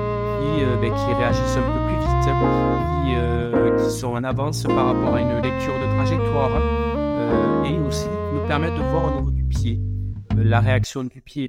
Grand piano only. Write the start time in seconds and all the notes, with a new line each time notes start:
2.40 A#3 C4 D#4 F4 G#4
3.53 A#3 C4 D#4 F4 A#4
4.65 G#3 A#3 C4 D#4 F4
7.28 G#3 A#3 C#4 D#4 F4